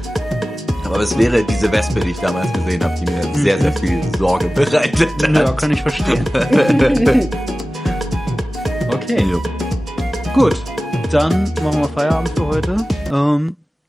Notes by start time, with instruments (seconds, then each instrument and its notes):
Already playing: ambient pad D#3 G#3 B3 F#4
0.03 flute F#5, high bongo, shaker
0.15 clean electric guitar D#4 G#4, flute D#5, kick, cross-stick, high bongo, shaker
0.31 mid tom, low bongo, shaker
0.42 synth pluck F#3 B3 D#4 G#4, clean electric guitar D#4 F#4, cross-stick, shaker
0.58 shaker
0.68 808-style bass C#2, ambient pad C#3 F4, synth pluck F3 B3 C#4 G#4, clean electric guitar G#4 C#5, flute B5, kick, low conga, shaker
0.84 shaker
0.94 clean electric guitar G#4 B4, cross-stick, low conga, shaker
1.10 synth pluck F3 B3 C#4 G#4, clean electric guitar A#4 C#5, flute G#5, low bongo, shaker
1.21 kick, high bongo, shaker
1.37 clean electric guitar G#4 B4, shaker
1.48 808-style bass B1, synth pluck F3 B3 C#4 G#4, clean electric guitar A#4 C#5, flute F5, kick, shaker
1.64 flute F5, cross-stick, shaker
1.74 808-style bass C#2, clean electric guitar B4 D#5, flute G#5, low conga, shaker
1.90 mid tom, shaker
2.01 clean electric guitar G#4 B4, kick, cross-stick, low bongo, shaker
2.16 clean electric guitar G#4 B4, flute F5, high bongo, shaker
2.28 flute G#5, cross-stick, high bongo, shaker
2.43 clean electric guitar A#4 C#5, mid tom, low bongo, shaker
2.54 808-style bass D#2, synth pluck D#3 A#3 C#4 G#4, ambient pad A#3 D#4, clean electric guitar D#4 A#4, cross-stick, shaker
2.70 shaker
2.81 808-style bass D#2, synth pluck D#3 A#3 C#4 G#4, clean electric guitar A#4 D#5, flute F#5, low conga, shaker
2.96 shaker
3.06 clean electric guitar F#4 A#4, flute F#5, cross-stick, open hi-hat, low bongo, low conga, shaker
3.22 synth pluck D#3 A#3 C#4 G#4, clean electric guitar A#4 C#5, flute G#5, low bongo, shaker
3.34 high bongo, shaker
3.49 clean electric guitar F#4 A#4, shaker
3.60 808-style bass C#2, synth pluck D#3 A#3 C#4 G#4, clean electric guitar A#4 C#5, flute F#5, shaker
3.76 cross-stick, shaker
3.86 clean electric guitar D#4 A#4, flute G#5, kick, low conga, shaker
4.02 mid tom, shaker
4.14 kick, cross-stick, low bongo, shaker
4.28 flute F#5, high bongo, shaker
4.40 clean electric guitar D#4 G#4, flute D#5, kick, cross-stick, high bongo, shaker
4.56 mid tom, low bongo, shaker
4.67 synth pluck D#3 A#3 C#4 G#4, clean electric guitar D#4 F#4, cross-stick, shaker
4.83 shaker
4.93 808-style bass G#1, ambient pad D#3 G#3 B3 F#4, synth pluck F#3 B3 D#4 G#4, clean electric guitar B4 D#5, flute B5, kick, low conga, shaker
5.09 shaker
5.19 clean electric guitar G#4 B4, cross-stick, low conga, shaker
5.35 synth pluck F#3 B3 D#4 G#4, clean electric guitar A#4 C#5, flute G#5, low bongo, shaker
5.46 kick, high bongo, shaker
5.62 clean electric guitar G#4 B4, shaker
5.73 808-style bass F#1, synth pluck F#3 B3 D#4 G#4, clean electric guitar A#4 C#5, flute F#5, kick, shaker
5.88 flute F#5, cross-stick, shaker
5.99 808-style bass G#1, clean electric guitar B4 D#5, flute G#5, low conga, shaker
6.15 mid tom, shaker
6.26 clean electric guitar G#4 B4, kick, cross-stick, low bongo, shaker
6.41 clean electric guitar G#4 B4, flute F#5, high bongo, shaker
6.53 flute G#5, cross-stick, high bongo, shaker
6.68 clean electric guitar A#4 C#5, mid tom, low bongo, shaker
6.79 808-style bass F#1, synth pluck F#3 B3 D#4 G#4, clean electric guitar G#4 B4, cross-stick, shaker
6.95 shaker
7.06 808-style bass G#1, synth pluck F#3 B3 D#4 G#4, clean electric guitar B4 D#5, flute F#5, low conga, shaker
7.21 shaker
7.31 clean electric guitar G#4 B4, flute F#5, cross-stick, low conga, shaker
7.47 synth pluck F#3 B3 D#4 G#4, clean electric guitar A#4 C#5, flute G#5, low bongo, shaker
7.59 high bongo, shaker
7.74 clean electric guitar G#4 B4, shaker
7.85 808-style bass F#1, synth pluck F#3 B3 D#4 G#4, clean electric guitar A#4 C#5, flute F#5, shaker
8.01 cross-stick, shaker
8.11 clean electric guitar G#4 B4, flute G#5, kick, low conga, shaker
8.27 mid tom, shaker
8.38 kick, cross-stick, low bongo, shaker
8.53 flute F#5, high bongo, shaker
8.65 clean electric guitar D#4 G#4, flute D#5, kick, cross-stick, high bongo, shaker
8.80 mid tom, low bongo, shaker
8.91 synth pluck F#3 B3 D#4 G#4, clean electric guitar D#4 F#4, cross-stick, shaker
9.08 shaker
9.18 808-style bass C#2, ambient pad C#3 F4, synth pluck F3 B3 C#4 G#4, clean electric guitar G#4 C#5, flute B5, kick, low conga, shaker
9.34 shaker
9.44 clean electric guitar G#4 B4, cross-stick, low conga, shaker
9.60 synth pluck F3 B3 C#4 G#4, clean electric guitar A#4 C#5, flute G#5, low bongo, shaker
9.71 kick, high bongo, shaker
9.87 clean electric guitar G#4 B4, shaker
9.98 808-style bass B1, synth pluck F3 B3 C#4 G#4, clean electric guitar A#4 C#5, flute F5, kick, shaker
10.13 flute F5, cross-stick, shaker
10.24 808-style bass C#2, clean electric guitar B4 D#5, flute G#5, low conga, shaker
10.39 mid tom, shaker
10.51 clean electric guitar G#4 B4, kick, cross-stick, low bongo, shaker
10.66 clean electric guitar G#4 B4, flute F5, high bongo, shaker
10.78 flute G#5, cross-stick, high bongo, shaker
10.93 clean electric guitar A#4 C#5, mid tom, low bongo, shaker
11.04 808-style bass D#2, synth pluck D#3 A#3 C#4 G#4, ambient pad A#3 D#4, clean electric guitar D#4 A#4, cross-stick, shaker
11.20 shaker
11.30 808-style bass D#2, synth pluck D#3 A#3 C#4 G#4, clean electric guitar A#4 D#5, flute F#5, low conga, shaker
11.46 shaker
11.56 clean electric guitar F#4 A#4, flute F#5, cross-stick, open hi-hat, low conga, shaker
11.72 synth pluck D#3 A#3 C#4 G#4, clean electric guitar A#4 C#5, flute G#5, low bongo, shaker
11.83 high bongo, shaker
11.99 clean electric guitar F#4 A#4, shaker
12.10 808-style bass A#1, synth pluck D#3 A#3 C#4 G#4, clean electric guitar A#4 C#5, flute F#5, shaker
12.26 cross-stick, shaker
12.36 808-style bass C#2, synth pluck F#3 B3 C#4 G#4, ambient pad B3 F#4, clean electric guitar G#4 B4, flute G#5, kick, low conga, shaker
12.52 mid tom, shaker
12.63 kick, cross-stick, low bongo, shaker
12.78 flute F#5, high bongo, shaker
12.90 808-style bass C#2, clean electric guitar C#4 G#4, flute D#5, kick, snare, high bongo, shaker
13.05 low bongo, shaker